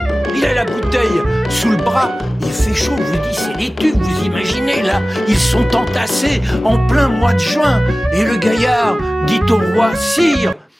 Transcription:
Already playing: C#2 F5
0.00 davul high
0.06 F3 D5, davul high
0.10 G#3 C#4 F4 D5
0.24 F3 G#3 C#4 F4 C#5, davul high
0.29 C#5
0.34 davul high
0.42 G#1 B4, davul high
0.56 davul high
0.65 F3 G#3 C#4 F4 A4, davul high
0.75 davul high
0.83 C#2 G#4, davul high, davul low
0.94 davul high
1.06 F3 G#3 C#4 F4, davul high
1.15 davul high
1.24 B1 A4, davul low
1.43 F#3 B3 B4, davul high
1.48 D4 F#4
1.61 F#3 B3 D4 C#5, davul high
1.65 F#4
1.71 davul high
1.79 F#2 D5, davul high
2.01 F#3 B3 D4 F#4 F#5, davul high
2.20 B1, davul high
2.31 davul high
2.42 F#3 B3 D4 F#4, davul high
2.58 D2 A4, davul low
2.80 F#3 A3 D4 F#4 B4, davul high
2.96 F#3 A3 D4 F#4 C#5, davul high
3.06 davul high
3.13 A1 D5, davul high
3.37 F#3 A3 D4 F#4 F#5, davul high
3.44 F#5 G#5
3.50 F#5
3.55 D2, davul high
3.65 davul high
3.77 F#3 A3 D4 F#4, davul high
3.94 F#2, davul low
3.99 F#4
4.16 F#3 A3 C#4 F#4 G#4, davul high
4.22 G#4
4.33 F#3 A3 C#4 F#4 A4
4.42 davul high
4.50 C#2 B4, davul high
4.73 F#3 A3 C#4 F#4 D5, davul high
4.91 F#2 B4, davul high
5.04 davul high
5.14 F#3 A3 C#4 F#4 A4, davul high
5.32 B1 B4, davul low
5.44 davul high
5.53 F#3 B3 D4 F#4, davul high
5.62 davul high
5.70 F#3 B3 D4 F#4, davul high
5.80 davul high
5.86 F#2, davul high
5.99 davul high
6.09 F#3 B3 D4 F#4, davul high
6.18 davul high
6.26 B1, davul high, davul low
6.38 davul high
6.49 F#3 B3, davul high
6.54 D4 F#4
6.59 davul high
6.69 B1 F#4
6.88 F#3 B3 D4 F#4 G#4
6.94 G#4
7.07 F#3 B3 D4 F#4 A4
7.22 F#2 B4
7.46 F#3 B3 D4 F#4 D5
7.50 D5
7.64 B1 B4
7.87 F#3 B3 D4 F#4 C#5
8.03 D2 D5
8.24 F#3 A3 D4 F#4 C#5
8.41 F#3 A3 D4 F#4 B4
8.56 A1 A4
8.80 F#3 A3 G#4
8.84 D4 F#4
8.99 D2 F#4
9.23 F#3 A3 D4 F#4
9.41 F#2 G#4
9.59 F#3 A3 C#4 F#4 A4
9.64 A4
9.75 F#3 A3 C#4 F#4 B4
9.79 B4
9.93 C#2 C#5
10.18 F#3 A3 C#4 F#4 F5
10.33 F#2 C#5

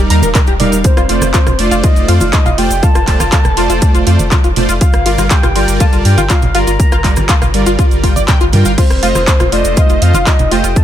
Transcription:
0.10 D#2 G3 D#4 A#4 F5 A#5, open hi-hat
0.22 D#1 A#4, closed hi-hat, high conga, cabasa
0.35 A#4, kick, clap, closed hi-hat, low conga, cabasa
0.47 D#1 G4, closed hi-hat, high bongo, cabasa
0.60 D#1 G3 D#4 A#4 D5 F5, open hi-hat, low conga
0.72 D#1, closed hi-hat, high bongo, cabasa
0.84 C5, kick, closed hi-hat, cabasa
0.97 F1 F4, cross-stick, closed hi-hat, cabasa
1.09 F1 A3 F4 C5 D5, open hi-hat
1.21 F1, cross-stick, closed hi-hat, high conga, cabasa
1.34 F4, kick, clap, closed hi-hat, cabasa
1.47 F1 F4, cross-stick, closed hi-hat, low conga, cabasa
1.59 F1 A3 F4 C5 D5, open hi-hat
1.71 F1 F4, closed hi-hat, cabasa
1.84 F4 D#5, kick, closed hi-hat, cabasa
1.96 F1, closed hi-hat, cabasa
2.08 F2 A3 F4 C5 D5 F5, open hi-hat
2.20 F1 F4, closed hi-hat, high bongo, high conga, cabasa
2.33 D#5, kick, clap, closed hi-hat, cabasa
2.46 F1 F4, closed hi-hat, high bongo, low conga, cabasa
2.58 F1 A3 F4 C5 D5 G5, open hi-hat
2.71 F1, closed hi-hat, cabasa
2.83 F4 A5, kick, closed hi-hat, cabasa
2.95 F1 F4, cross-stick, closed hi-hat, cabasa
3.07 F1 A3 F4 C5 D5, kick, clap, open hi-hat
3.20 F1 F4, cross-stick, closed hi-hat, high conga, cabasa
3.32 F4, kick, clap, closed hi-hat, cabasa
3.44 F1, cross-stick, closed hi-hat, low conga, cabasa
3.57 F1 A3 F4 C5 D5, open hi-hat
3.70 F1 F4, closed hi-hat, cabasa
3.82 kick, closed hi-hat, cabasa
3.95 F1 F4, closed hi-hat, cabasa
4.07 F2 A3 F4 C5 D5, open hi-hat
4.19 F1, closed hi-hat, high conga, cabasa
4.31 F4, kick, clap, closed hi-hat, low conga, cabasa
4.44 F1 F4, closed hi-hat, high bongo, cabasa
4.56 F1 A3 F4 C5 D5, open hi-hat, low conga
4.69 F1 F4, closed hi-hat, high bongo, cabasa
4.81 F4 F5, kick, closed hi-hat, cabasa
4.93 G1, cross-stick, closed hi-hat, cabasa
5.06 G1 G3 F4 A#4 D5, open hi-hat
5.18 G1 F4, cross-stick, closed hi-hat, high conga, cabasa
5.30 G5, kick, clap, closed hi-hat, cabasa
5.43 G1 F4, cross-stick, closed hi-hat, low conga, cabasa
5.56 G1 G3 F4 A#4 D5, open hi-hat
5.68 G1, closed hi-hat, cabasa
5.80 F4 A5, kick, closed hi-hat, cabasa
5.93 G1 F4, closed hi-hat, cabasa
6.05 G2 G3 F4 A#4 D5 G5, open hi-hat
6.18 G1 F4, closed hi-hat, high bongo, high conga, cabasa
6.30 F4 F5, kick, clap, closed hi-hat, cabasa
6.42 G1, closed hi-hat, high bongo, low conga, cabasa
6.55 G1 G3 F4 A#4 D5 A#5, open hi-hat
6.67 G1 F4, closed hi-hat, cabasa
6.80 kick, closed hi-hat, cabasa
6.92 G1 F4, cross-stick, closed hi-hat, cabasa
7.04 G1 G3 F4 A#4 D5, kick, clap, open hi-hat
7.16 G1, cross-stick, closed hi-hat, high conga, cabasa
7.28 F4, kick, clap, closed hi-hat, cabasa
7.42 G1 F4, cross-stick, closed hi-hat, low conga, cabasa
7.54 G1 G3 F4 A#4 D5, open hi-hat
7.66 G1 F4, closed hi-hat, cabasa
7.79 F4, kick, closed hi-hat, cabasa
7.91 G1, closed hi-hat, cabasa
8.03 G1 G3 F4 A#4 G5, kick, open hi-hat
8.16 G1 D5, closed hi-hat, high conga, cabasa
8.28 G5, kick, clap, closed hi-hat, low conga, cabasa
8.41 G1 F4, closed hi-hat, high bongo, cabasa
8.53 G2 G3 F4 A#4 G5, open hi-hat, high conga, low conga
8.65 G1 F5, closed hi-hat, high bongo, cabasa
8.78 F4 C5, kick, closed hi-hat, crash, cabasa
8.90 F1, cross-stick, closed hi-hat, cabasa
9.03 F1 A3 F4 C5 D#5, open hi-hat
9.15 F1 F4, cross-stick, closed hi-hat, high conga, cabasa
9.27 kick, clap, closed hi-hat, cabasa
9.40 F1 F4, cross-stick, closed hi-hat, low conga, cabasa
9.52 F1 A3 F4 C5 D5 D#5, open hi-hat
9.64 F1, closed hi-hat, cabasa
9.77 F4 D#5, kick, closed hi-hat, cabasa
9.89 F1 F4, closed hi-hat, cabasa
10.02 F2 A3 F4 C5 D#5 F5, open hi-hat
10.14 F1 F4, closed hi-hat, high bongo, high conga, cabasa
10.27 F4 D#5, kick, clap, closed hi-hat, cabasa
10.39 F1, closed hi-hat, high bongo, low conga, cabasa
10.51 F1 A3 F4 C5 D#5 G5, open hi-hat
10.64 F1 F4, closed hi-hat, cabasa
10.76 A5, kick, closed hi-hat, cabasa

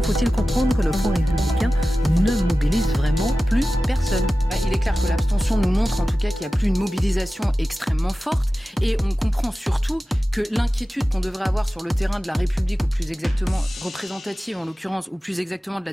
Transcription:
Already playing: E4 B4 G5, impact
0.04 E1 E3, open hi-hat
0.15 E1 E4 G4 B4, closed hi-hat
0.26 G3, kick, closed hi-hat
0.38 E2 E3 E4 G4 B4, closed hi-hat
0.48 D1 D3, open hi-hat
0.60 E1, closed hi-hat
0.71 E3, kick, closed hi-hat
0.82 D1 E3, closed hi-hat
0.93 D1 G3, open hi-hat
1.05 D1 E4 G4 B4, closed hi-hat
1.16 E3, kick, closed hi-hat
1.27 B1 F3, closed hi-hat
1.38 B1 G3, open hi-hat
1.49 B1 E4, closed hi-hat
1.60 F3, kick, closed hi-hat
1.72 E1, closed hi-hat
1.83 E1 E3, kick, open hi-hat
1.94 E1, closed hi-hat
2.05 G3, kick, closed hi-hat
2.17 E1 E3, closed hi-hat
2.27 E1 D3 E4 G4 B4 A5, open hi-hat
2.39 E1, closed hi-hat
2.50 kick, closed hi-hat
2.61 E1, closed hi-hat
2.72 E1, open hi-hat
2.84 E1, closed hi-hat
2.95 kick, closed hi-hat
3.06 E1, closed hi-hat
3.17 E1, open hi-hat
3.29 E1, closed hi-hat
3.39 kick, closed hi-hat
3.51 E1, closed hi-hat
3.62 E1, open hi-hat
3.73 E1, closed hi-hat
3.84 kick, closed hi-hat
3.96 E2, closed hi-hat
4.07 D1, open hi-hat
4.18 E1, closed hi-hat
4.29 kick, closed hi-hat
4.40 D1, closed hi-hat
4.51 D1, open hi-hat
4.63 D1, closed hi-hat
4.74 kick, closed hi-hat
4.85 B1, closed hi-hat
4.96 B1, open hi-hat
5.08 B1, closed hi-hat
5.18 kick, closed hi-hat
5.30 E1, closed hi-hat
5.41 E1, kick, open hi-hat
5.52 E1, closed hi-hat
5.63 kick, closed hi-hat
5.75 E1, closed hi-hat
5.86 E1, open hi-hat
5.97 E1, closed hi-hat
6.08 kick, closed hi-hat
6.20 closed hi-hat
6.30 closed hi-hat
6.42 closed hi-hat
6.53 kick, closed hi-hat
6.64 closed hi-hat
6.75 closed hi-hat
6.87 closed hi-hat
6.98 kick, closed hi-hat
7.09 closed hi-hat
7.20 closed hi-hat
7.32 closed hi-hat
7.42 kick, closed hi-hat
7.54 closed hi-hat
7.65 closed hi-hat
7.76 closed hi-hat
7.87 kick, closed hi-hat
7.99 closed hi-hat
8.10 closed hi-hat
8.21 closed hi-hat
8.32 kick, closed hi-hat
8.44 closed hi-hat
8.54 closed hi-hat
8.66 closed hi-hat
8.77 kick, closed hi-hat
8.88 closed hi-hat
8.99 kick, closed hi-hat
9.11 closed hi-hat
9.21 kick, closed hi-hat
9.33 closed hi-hat
9.44 closed hi-hat
9.55 closed hi-hat
9.66 kick, closed hi-hat
9.78 closed hi-hat
9.89 closed hi-hat
10.00 closed hi-hat
10.11 kick, closed hi-hat
10.23 closed hi-hat
10.33 closed hi-hat
10.45 closed hi-hat
10.56 kick, closed hi-hat
10.67 closed hi-hat
10.78 closed hi-hat
10.90 closed hi-hat
11.01 kick, closed hi-hat
11.12 closed hi-hat
11.23 closed hi-hat
11.35 closed hi-hat
11.45 kick, closed hi-hat
11.57 closed hi-hat
11.68 closed hi-hat
11.79 closed hi-hat
11.90 kick, closed hi-hat
12.02 closed hi-hat
12.13 closed hi-hat
12.24 closed hi-hat
12.35 kick, closed hi-hat
12.47 closed hi-hat
12.57 kick, closed hi-hat
12.69 closed hi-hat
12.80 kick, closed hi-hat
12.91 closed hi-hat
13.02 closed hi-hat
13.14 closed hi-hat
13.24 kick, snare
13.47 kick, crash

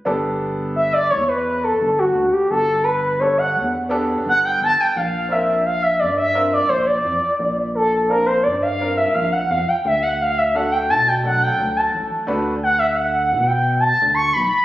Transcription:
0.05 G1 B3 D4 G4 A4
0.76 E5
0.93 D5
1.10 E2 C#5
1.28 B4
1.64 A4
1.81 G1
1.99 F#4
2.16 D2
2.33 G4
2.50 G1 A4
2.84 B4
3.20 B3 D4 G4 A4 C#5
3.38 F#5
3.55 E2
3.89 B3 D4 G4 A4
4.26 G1 F#5
4.45 G5
4.61 G1 A5
4.80 G5
4.96 A#1 F5
5.28 C4 D4 F4 A#4 E5
5.65 F5
5.82 E5
5.99 G2 D5
6.17 E5
6.34 C4 D4 F4 A#4
6.53 D5
6.69 A#1 C5
6.86 D5
7.05 F2
7.39 A#1
7.75 A4
8.08 C4 D4 F4 A#4
8.26 C5
8.43 G2 D5
8.62 F5
8.80 C4 D4 F4 A#4
8.97 E5
9.14 A#1 F5
9.32 F#5
9.50 F2 F5
9.68 G5
9.85 D2 E5
10.02 F#5
10.21 F5
10.38 E5
10.55 A3 D4 F#4 A4 F#5
10.72 G5
10.89 B2 A5
11.08 G5
11.23 F#3 A3 D4 A4 F#5
11.43 G5
11.58 D2
11.77 A5
11.94 A1
12.27 D2 A3 D4 F#4 B4
12.63 F#5
12.79 E5
12.95 F#5
13.32 B2
13.47 G5
13.80 A5
14.02 D2
14.14 C#6
14.33 B1 B5

